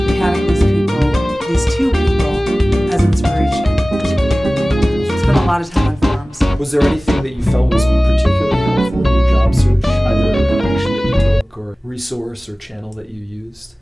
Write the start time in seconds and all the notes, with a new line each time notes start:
Already playing: G3 A#3 D4 F4 G4
0.08 F3 A#3 D4 G4, muted upright bass stroke, kick, cross-stick, closed hi-hat
0.20 D#2 G3 A#3 D4 F4, muted clean electric guitar stroke, closed hi-hat
0.34 F3 A#3 D4 G4, cross-stick, closed hi-hat
0.48 G3 A#3 D4 F4, muted clean electric guitar stroke, kick, closed hi-hat
0.61 G2 F3 A#3 D4 G4, kick, cross-stick, closed hi-hat
0.75 muted clean electric guitar stroke
0.87 A#4, muted clean electric guitar stroke, cross-stick, closed hi-hat
1.02 D#3, kick, closed hi-hat
1.13 D#3 F3 A#3 D4 G4 C5, kick, cross-stick, closed hi-hat
1.29 closed hi-hat
1.40 A#4, muted clean electric guitar stroke, cross-stick, closed hi-hat
1.54 D#2 A#3 D4 G4, kick, closed hi-hat
1.66 muted clean electric guitar stroke, kick, cross-stick, closed hi-hat
1.81 muted upright bass stroke, muted clean electric guitar stroke, closed hi-hat
1.91 D#2 G3 A#3 D4 F4 G4, cross-stick, closed hi-hat
2.07 muted clean electric guitar stroke, kick, closed hi-hat
2.19 F3 A#3 D4 G4, kick, cross-stick, closed hi-hat
2.33 A#1, muted clean electric guitar stroke, closed hi-hat
2.46 F3 G3 A#3 D4 F4 G4, cross-stick, closed hi-hat
2.60 G2, muted clean electric guitar stroke, kick, closed hi-hat
2.72 F3 A#3 D4 G4, kick, cross-stick, closed hi-hat
2.87 muted clean electric guitar stroke, closed hi-hat
2.97 G2 G3 A#3 D4 F4, muted clean electric guitar stroke, cross-stick, closed hi-hat
3.13 kick, closed hi-hat
3.25 C#2 F3 C4 D#4 G#4 F5, kick, cross-stick, closed hi-hat
3.39 G#3 C4 D#4 F4
3.52 muted clean electric guitar stroke, cross-stick, closed hi-hat
3.65 F2 C4 D#4 G#4 D#5, kick, closed hi-hat
3.78 muted clean electric guitar stroke, kick, cross-stick, closed hi-hat
3.92 G#3 C4 D#4 G4, muted clean electric guitar stroke, closed hi-hat
4.04 F2, cross-stick, closed hi-hat
4.18 C#5, muted clean electric guitar stroke, kick, closed hi-hat
4.30 F3 C4 D#4 G#4, muted upright bass stroke, kick, cross-stick, closed hi-hat
4.44 C#2 G#3 C4 D#4 G4, closed hi-hat
4.56 F3 C4 D#4 G#4, cross-stick, closed hi-hat
4.70 G#3 C4 D#4 F4 G#4, muted clean electric guitar stroke, kick, closed hi-hat
4.82 F2 F3 C4 D#4 G#4, kick, cross-stick, closed hi-hat
4.97 muted clean electric guitar stroke
5.09 A#4, muted clean electric guitar stroke, cross-stick, closed hi-hat
5.23 C#3, kick, closed hi-hat
5.34 G#1 G#3 C4 D#4 G4 G#4 C5, kick, snare
5.76 G#1 G#3 C4 D#4 G4 G#4 C5, kick, snare
6.02 G#1 G#3 C4 D#4 G4 G#4 C5, kick, snare
6.41 F#1 F#3 A#3 C#4 E4 F#4 A#4 C#5, kick, snare
6.81 F#1 F#3 A#3 C#4 E4 F#4 A#4 C#5, kick, snare
7.08 F#1 F#3 A#3 C#4 E4 F#4 A#4 C#5, kick, snare
7.46 B1 F#3 C#4 E4 A4
7.62 muted clean electric guitar stroke
7.71 B1 F#3 A3 C#4 E4 D#5
7.75 E4 A4
7.88 C#4 E4 A4
8.01 muted clean electric guitar stroke
8.25 F#2 C#5, muted clean electric guitar stroke
8.39 muted upright bass stroke, muted clean electric guitar stroke
8.51 B1 F#3 C#4 E4 A4
8.66 F#3 A3 C#4 D#4, muted clean electric guitar stroke
8.77 F#3 A3 C#4 F#4 B4, muted clean electric guitar stroke
8.93 E2
9.04 B1 F#3 C#4 E4 A4 C#5
9.19 muted clean electric guitar stroke
9.32 muted clean electric guitar stroke
9.45 B2 C#4 E4 A4
9.57 F#1 E3 B3 C#4 G#4
9.73 muted clean electric guitar stroke
9.84 F#1 E3 B3 C#4 G#4 D#5
9.99 B3 C#4 G#4
10.08 G#3 B3 C#4 E4, muted clean electric guitar stroke
10.24 G#3 B3 C#4 F#4
10.34 C#2 C#5
10.39 muted clean electric guitar stroke
10.49 G#3 B3 C#4 E4, muted upright bass stroke, muted clean electric guitar stroke
10.60 F#1 A#4
10.65 E3 B3 C#4 G#4
10.79 muted clean electric guitar stroke
10.86 B4
10.91 muted clean electric guitar stroke
11.04 B1
11.14 F#1 E3 B3 C#5
11.18 C#4 G#4
11.31 muted clean electric guitar stroke